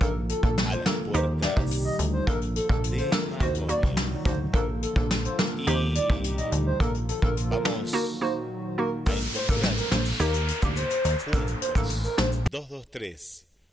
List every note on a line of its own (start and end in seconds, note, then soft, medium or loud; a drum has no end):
0.01 0.33 A#1 loud
0.01 1.13 D3 medium
0.01 1.13 F3 medium
0.01 0.40 A#3 medium
0.01 1.13 A#3 medium
0.01 0.40 D4 medium
0.01 1.13 F4 medium
0.01 1.13 A4 medium
0.01 0.40 A4 loud
0.01 0.13 A#4 loud
0.01 kick loud
0.01 closed hi-hat medium
0.29 0.41 A4 medium
0.29 closed hi-hat medium
0.43 0.75 A#1 medium
0.43 0.82 A#3 medium
0.43 0.82 D4 medium
0.43 0.55 A4 medium
0.43 0.83 A4 medium
0.43 kick medium
0.57 snare loud
0.57 closed hi-hat medium
0.72 0.83 C5 medium
0.72 closed hi-hat soft
0.86 1.12 A#3 medium
0.86 1.12 D4 medium
0.86 1.12 A4 medium
0.86 0.97 A#4 medium
0.86 snare loud
0.86 closed hi-hat medium
1.14 1.46 D#2 loud
1.14 2.26 A#2 medium
1.14 2.26 D#3 medium
1.14 2.26 G3 medium
1.14 1.32 A#3 medium
1.14 2.26 D#4 medium
1.14 1.32 D#4 medium
1.14 2.26 G4 medium
1.14 1.32 G4 loud
1.14 1.26 C5 medium
1.14 closed hi-hat medium
1.42 1.54 D5 medium
1.42 snare medium
1.42 closed hi-hat medium
1.56 1.89 C2 medium
1.56 1.74 A#3 medium
1.56 1.74 D#4 medium
1.56 1.75 G4 medium
1.56 kick medium
1.71 closed hi-hat medium
1.85 1.96 D#5 medium
1.99 2.20 D2 medium
1.99 closed hi-hat medium
2.13 2.25 C5 medium
2.27 2.59 A#1 loud
2.27 3.39 D3 medium
2.27 3.39 F3 medium
2.27 2.66 A#3 medium
2.27 3.39 A#3 medium
2.27 2.66 D4 medium
2.27 3.39 F4 medium
2.27 3.39 A4 medium
2.27 2.67 A4 loud
2.27 2.39 A#4 loud
2.27 kick loud
2.27 closed hi-hat medium
2.41 closed hi-hat soft
2.56 2.67 A4 medium
2.56 closed hi-hat medium
2.69 3.02 A#1 loud
2.69 2.87 A#3 medium
2.69 2.87 D4 medium
2.69 2.88 A4 medium
2.69 2.82 A4 medium
2.69 kick medium
2.84 closed hi-hat medium
2.98 3.10 C5 medium
2.98 closed hi-hat soft
3.12 3.30 A#3 medium
3.12 3.30 D4 medium
3.12 3.30 A4 medium
3.12 3.24 A#4 medium
3.12 snare loud
3.12 closed hi-hat medium
3.40 3.73 D#2 loud
3.40 4.53 A#2 medium
3.40 4.53 D#3 medium
3.40 4.53 F#3 medium
3.40 3.66 A#3 medium
3.40 3.66 D#4 medium
3.40 4.53 D#4 medium
3.40 4.53 F#4 medium
3.40 3.67 F#4 loud
3.40 3.52 C5 medium
3.40 kick medium
3.40 closed hi-hat medium
3.55 closed hi-hat medium
3.69 3.86 A#3 medium
3.69 3.87 D#4 medium
3.69 3.87 F#4 medium
3.69 3.81 D5 medium
3.69 closed hi-hat medium
3.83 4.15 C2 medium
3.83 kick medium
3.97 snare loud
3.97 closed hi-hat medium
4.25 4.47 D2 medium
4.25 4.43 A#3 medium
4.25 4.43 D#4 medium
4.25 4.43 F#4 medium
4.25 4.37 C5 medium
4.25 kick loud
4.25 closed hi-hat medium
4.53 4.86 A#1 loud
4.53 5.66 D3 medium
4.53 5.66 F3 medium
4.53 4.93 A#3 medium
4.53 5.66 A#3 medium
4.53 4.93 D4 medium
4.53 5.66 F4 medium
4.53 5.66 A4 medium
4.53 4.93 A4 loud
4.53 4.65 A#4 loud
4.53 kick loud
4.53 closed hi-hat medium
4.82 4.94 A4 medium
4.82 closed hi-hat medium
4.96 5.28 A#1 medium
4.96 5.35 A#3 medium
4.96 5.35 D4 medium
4.96 5.08 A4 medium
4.96 5.36 A4 medium
4.96 kick medium
5.10 snare loud
5.10 closed hi-hat medium
5.25 5.36 C5 medium
5.25 closed hi-hat medium
5.38 5.65 A#3 medium
5.38 5.65 D4 medium
5.38 5.65 A4 medium
5.38 5.50 A#4 medium
5.38 snare loud
5.38 closed hi-hat medium
5.67 5.99 D#2 loud
5.67 6.79 A#2 medium
5.67 6.79 D#3 medium
5.67 6.79 G3 medium
5.67 5.85 A#3 medium
5.67 5.85 D#4 medium
5.67 6.79 D#4 medium
5.67 6.79 G4 medium
5.67 5.85 G4 loud
5.67 5.79 C5 medium
5.67 closed hi-hat medium
5.95 6.07 D5 medium
5.95 closed hi-hat medium
6.09 6.42 C2 medium
6.09 6.27 A#3 medium
6.09 6.27 D#4 medium
6.09 6.27 G4 medium
6.09 kick medium
6.24 closed hi-hat medium
6.37 6.49 D#5 medium
6.37 closed hi-hat medium
6.52 6.73 D2 medium
6.52 closed hi-hat medium
6.66 6.78 C5 medium
6.80 7.12 A#1 loud
6.80 7.92 D3 medium
6.80 7.92 F3 medium
6.80 7.92 A#3 medium
6.80 7.19 A#3 medium
6.80 7.19 D4 medium
6.80 7.92 F4 medium
6.80 7.92 A4 medium
6.80 7.19 A4 loud
6.80 6.92 A#4 loud
6.80 kick loud
6.80 closed hi-hat medium
6.94 closed hi-hat soft
7.08 7.20 A4 medium
7.08 closed hi-hat medium
7.22 7.55 A#1 loud
7.22 7.40 A#3 medium
7.22 7.40 D4 medium
7.22 7.41 A4 medium
7.22 7.34 A#4 medium
7.22 kick medium
7.37 closed hi-hat medium
7.51 7.62 A#4 medium
7.65 7.83 A#3 medium
7.65 7.83 D4 medium
7.65 7.77 A4 medium
7.65 7.83 A4 medium
7.65 snare loud
7.65 closed hi-hat medium
7.93 9.05 A#2 medium
7.93 9.05 D#3 medium
7.93 9.05 F#3 medium
7.93 8.19 A#3 loud
7.93 9.05 D#4 medium
7.93 8.19 D#4 medium
7.93 9.05 F#4 medium
7.93 8.20 F#4 loud
7.93 8.05 A#4 medium
8.21 8.39 A#3 medium
8.21 8.39 D#4 medium
8.21 8.40 F#4 medium
8.21 8.33 C5 medium
8.78 8.96 A#3 medium
8.78 8.96 D#4 medium
8.78 8.96 F#4 medium
8.78 8.90 A#4 medium
9.06 9.28 A#1 loud
9.06 9.45 A#3 medium
9.06 9.46 D4 medium
9.06 9.46 A4 loud
9.06 9.18 A#4 loud
9.06 kick loud
9.06 closed hi-hat medium
9.06 downlifter medium
9.06 shaker medium
9.21 shaker medium
9.35 9.47 C5 medium
9.35 closed hi-hat medium
9.49 9.81 A1 medium
9.49 9.88 A#3 medium
9.49 9.88 D4 medium
9.49 9.88 A4 medium
9.49 9.60 A#4 medium
9.49 kick medium
9.49 shaker medium
9.63 snare loud
9.63 closed hi-hat medium
9.63 shaker medium
9.77 9.89 A#4 medium
9.77 closed hi-hat medium
9.77 shaker medium
9.91 10.13 A#1 medium
9.91 10.17 A#3 medium
9.91 10.18 D4 medium
9.91 10.18 A4 medium
9.91 10.03 C5 medium
9.91 snare loud
9.91 closed hi-hat medium
9.91 shaker medium
10.05 shaker medium
10.20 10.52 D#2 loud
10.20 10.37 A#3 loud
10.20 10.38 D#4 medium
10.20 10.38 G4 loud
10.20 10.60 A#4 loud
10.20 closed hi-hat medium
10.20 shaker medium
10.34 closed hi-hat medium
10.34 shaker medium
10.48 closed hi-hat medium
10.62 10.84 D2 medium
10.62 10.80 A#3 medium
10.62 10.80 D#4 medium
10.62 10.80 G4 medium
10.62 kick medium
10.62 shaker medium
10.76 11.16 C5 medium
10.76 closed hi-hat medium
10.76 shaker medium
10.90 closed hi-hat medium
10.90 shaker medium
11.05 11.15 D#2 medium
11.05 closed hi-hat medium
11.05 shaker medium
11.19 shaker medium
11.33 11.54 A#1 loud
11.33 11.72 A#3 loud
11.33 11.72 D4 medium
11.33 11.72 A4 loud
11.33 11.45 A#4 loud
11.33 kick loud
11.33 closed hi-hat medium
11.33 shaker medium
11.47 closed hi-hat soft
11.47 shaker medium
11.61 11.73 C5 medium
11.61 closed hi-hat medium
11.75 12.07 A1 loud
11.75 11.93 A#3 medium
11.75 11.93 D4 medium
11.75 11.93 A4 medium
11.75 11.87 A#4 medium
11.75 kick medium
11.75 shaker medium
11.90 closed hi-hat medium
11.90 shaker medium
12.04 12.15 A#4 medium
12.04 shaker medium
12.18 12.47 A#1 medium
12.18 12.36 A#3 medium
12.18 12.36 D4 medium
12.18 12.36 A4 medium
12.18 12.29 C5 medium
12.18 snare loud
12.18 closed hi-hat medium
12.18 high timbale medium
12.18 shaker medium
12.32 shaker medium